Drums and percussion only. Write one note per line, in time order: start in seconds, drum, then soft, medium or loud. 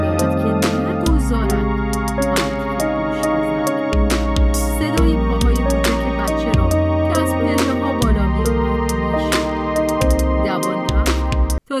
0.19 closed hi-hat medium
0.62 snare loud
0.62 closed hi-hat medium
1.06 kick loud
1.06 closed hi-hat medium
1.50 closed hi-hat medium
1.93 closed hi-hat medium
2.08 closed hi-hat medium
2.22 closed hi-hat medium
2.37 snare loud
2.37 closed hi-hat medium
2.80 closed hi-hat medium
3.23 closed hi-hat medium
3.67 closed hi-hat medium
3.93 kick medium
4.10 snare loud
4.10 closed hi-hat medium
4.36 kick loud
4.54 open hi-hat medium
4.98 kick loud
4.98 closed hi-hat medium
5.41 kick loud
5.41 closed hi-hat medium
5.56 closed hi-hat medium
5.70 closed hi-hat medium
5.84 snare loud
5.84 closed hi-hat medium
6.28 closed hi-hat medium
6.54 kick loud
6.71 closed hi-hat medium
7.15 closed hi-hat medium
7.58 snare loud
7.58 closed hi-hat medium
8.02 kick loud
8.02 closed hi-hat medium
8.46 closed hi-hat medium
8.89 closed hi-hat medium
9.32 snare loud
9.32 closed hi-hat medium
9.76 closed hi-hat soft
9.89 closed hi-hat medium
10.01 kick loud
10.01 closed hi-hat medium
10.11 closed hi-hat medium
10.19 closed hi-hat medium
10.63 closed hi-hat medium
10.89 kick loud
11.06 snare loud
11.06 closed hi-hat medium
11.32 kick medium
11.50 closed hi-hat medium